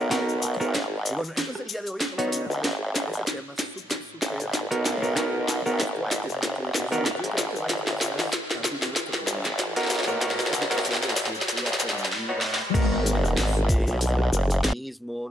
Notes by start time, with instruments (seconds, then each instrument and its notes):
Already playing: wobble bass B1
0.11 clav B3 D#4 F#4 A#4, snare, closed hi-hat, cabasa
0.29 cabasa
0.42 closed hi-hat, cabasa
0.60 wobble bass G#1, clav B3 D#4 F#4 A#4, cross-stick, cabasa
0.74 snare, closed hi-hat, cabasa
1.06 closed hi-hat, cabasa
1.24 cabasa
1.37 snare, closed hi-hat, cabasa
1.55 cross-stick
1.69 cabasa
1.86 closed hi-hat, cabasa
2.00 snare, closed hi-hat, cabasa
2.18 clav B3 D#4 F#4 C#5, closed hi-hat
2.32 closed hi-hat, cabasa
2.50 wobble bass C#2, cabasa
2.63 wobble bass G#1, snare, closed hi-hat, riser, cabasa
2.95 snare, closed hi-hat, cabasa
3.13 cabasa
3.27 snare, closed hi-hat, cabasa
3.59 snare, closed hi-hat, cabasa
3.78 cabasa
3.90 snare, closed hi-hat, cabasa
4.21 wobble bass G#1, snare, cabasa
4.40 closed hi-hat, cabasa
4.53 snare, closed hi-hat, cabasa
4.71 wobble bass B1, clav B3 D#4 F#4 A#4, closed hi-hat
4.85 snare, closed hi-hat, cabasa
5.02 clav B3 D#4 F#4 A#4, cabasa
5.16 clav B3 D#4 F#4 A#4, snare, closed hi-hat, cabasa
5.48 snare, closed hi-hat, cabasa
5.66 wobble bass G#1, clav B3 D#4 F#4 A#4, cabasa
5.80 snare, closed hi-hat, cabasa
6.11 snare, closed hi-hat, cabasa
6.29 wobble bass F#1, cabasa
6.43 snare, closed hi-hat, cabasa
6.74 snare, cabasa
6.92 clav B3 D#4 F#4 A#4, closed hi-hat, cabasa
7.06 snare, closed hi-hat, cabasa
7.23 wobble bass G#1, closed hi-hat
7.38 snare, closed hi-hat, cabasa
7.56 cabasa
7.69 wobble bass G#1, snare, closed hi-hat, cabasa
7.87 snare
8.01 snare, closed hi-hat, cabasa
8.19 snare, cabasa
8.32 snare, closed hi-hat, cabasa
8.51 snare
8.64 snare, cabasa
8.82 snare, cabasa
8.96 snare, closed hi-hat, cabasa
9.13 snare
9.27 wobble bass G#1, snare, cabasa
9.44 snare, closed hi-hat, cabasa
9.58 snare, closed hi-hat, cabasa
9.76 wobble bass B1, clav B3 D#4 F#4 A#4, snare, closed hi-hat
9.80 snare
9.83 snare
9.86 snare, cabasa
9.90 snare, closed hi-hat
9.94 snare
9.99 snare
10.03 snare
10.07 clav B3 D#4 F#4 A#4, cabasa
10.21 clav B3 D#4 F#4 A#4, snare, closed hi-hat, cabasa
10.30 snare
10.39 snare, cabasa
10.46 snare
10.53 snare, closed hi-hat, cabasa
10.62 snare
10.70 wobble bass G#1, clav B3 D#4 F#4 A#4, snare, closed hi-hat, cabasa
10.78 snare
10.85 snare, closed hi-hat, cabasa
10.91 snare
10.93 snare
10.96 snare
11.02 snare, cabasa
11.09 snare
11.16 snare, closed hi-hat, cabasa
11.25 snare
11.35 cabasa
11.41 snare
11.48 snare, closed hi-hat, cabasa
11.57 snare
11.66 wobble bass B1, snare, cabasa
11.73 snare
11.79 snare, cabasa
11.89 snare
11.98 cabasa
12.05 snare
12.11 snare
12.29 clav B3 D#4 F#4 C#5
12.41 snare
12.54 snare
12.74 wobble bass G#1, clav B3 D#4 F#4 A#4, kick, closed hi-hat, crash, cabasa
12.92 cross-stick
13.06 closed hi-hat, cabasa
13.24 cross-stick, cabasa
13.37 wobble bass G#1, snare, closed hi-hat, cabasa
13.69 kick, closed hi-hat, cabasa
13.87 wobble bass B1, cabasa
14.01 closed hi-hat, cabasa
14.19 cross-stick
14.32 wobble bass F#1, cabasa
14.50 closed hi-hat, cabasa
14.64 wobble bass G#1, snare, closed hi-hat, cabasa